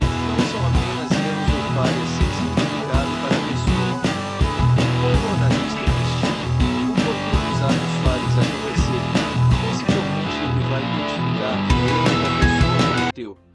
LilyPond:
<<
  \new Staff \with { instrumentName = "Lead electric guitar" } { \time 4/4 \key e \mixolydian \tempo 4 = 164 r1 | r1 | r1 | r1 |
r1 | r1 | r1 | r1 |
\key e \major b'4 e''4 gis''8 e''4 fis''8 | }
  \new Staff \with { instrumentName = "Transistor combo organ" } { \time 4/4 \key e \mixolydian <b' e'' gis''>4 <b' e'' b''>8 <b' e'' gis''>8 <b' e'' gis''>4 <g' d'' g''>4 | <gis' b' e''>4 <gis' b' cis''>8 <gis' b' e''>8 <gis' b' cis''>4 <gis' b' d''>4 | <gis' b' e''>4 <gis' b' e''>8 <gis' b' e''>8 <gis' b' fis''>4 <d' g' d''>4 | <e' gis' b'>4 <e' gis' b'>8 <e' gis' b' b''>8 <e' gis' b' gis''>4 <e' gis' d'' e''>4 |
<e' gis' d''>4 <e' gis' b'>8 <e' gis' cis''>8 <e' gis' cis''>4 <d' g' d''>4 | <e' gis' b'>4 <e' gis' cis''>8 <e' gis' d''>8 <e' gis' b'>4 <e' gis' b'>4 | <e' gis' d''>4 <e' gis' b'>8 <e' gis' b'>8 <e' gis' cis''>4 <d' g' d''>4 | <e' gis' b'>4 <e' gis' b'>8 <e' gis' b'>8 <e' gis' b'>4 <e' gis' d''>4 |
\key e \major <e' gis' b'>4 <e' gis' cis''>4 <e' gis' cis''>4 <e' gis' b'>4 | }
  \new Staff \with { instrumentName = "Distorted electric guitar" } { \clef bass \time 4/4 \key e \mixolydian <e, b, e>4 <d a d'>8 <e, b,>8 <b, fis b>8 r8 <g, d g>4 | <d a d'>8 <e, b,>8 <e, b, e>4 <g, d g>8 <e, b,>8 <d a d'>8 r8 | <e, b, e>4 <d a d'>8 <e, b,>8 <b, fis b>8 r8 <g, d g>4 | <d a d'>8 <e, b,>8 <e, b, e>4 <g, d g>8 <e, b,>8 <d a d'>8 r8 |
<e, b, e>4 <d a d'>8 <e, b,>8 <b, fis b>8 r8 <g, d g>4 | <d a d'>8 <e, b,>8 <e, b, e>4 <g, d g>8 <e, b,>8 <d a d'>8 r8 | <e, b, e>4 <d a d'>8 <e, b,>8 <b, fis b>8 r8 <g, d g>4 | <d a d'>8 <e, b,>8 <e, b, e>8 <ais, f ais>8 <d a d'>8 <e, b, e>8 <a, e a>8 <g, d g>8 |
\key e \major <e, b, e>8 <e, b, e>8 <e, b, e>8 <e, b, e>8 <e, b, e>8 <e, b, e>8 <e, b, e>8 <e, b, e>8 | }
  \new DrumStaff \with { instrumentName = "Drums" } \drummode { \time 4/4 <hho bd>4 <hho sn>4 <hho bd>4 <hho sn>4 | <hho bd>4 <hho sn>4 <hho bd>4 <hho sn>4 | <hho bd>4 <hho sn>4 <hho bd>4 <hho sn>4 | <hho bd>8 bd8 <hho sn>4 <hho bd>4 <hho sn>4 |
<hho bd>4 <hho sn>4 <hho bd>4 <hho sn>4 | <hho bd>4 <hho sn>4 <hho bd>4 <hho sn>4 | <hho bd>4 <hho sn>4 <hho bd>4 <hho sn>4 | r4 r4 r4 r4 |
<bd cymr>8 cymr8 <cymr sn>8 cymr8 <bd cymr>8 <bd cymr>8 <cymr sn>8 cymr8 | }
>>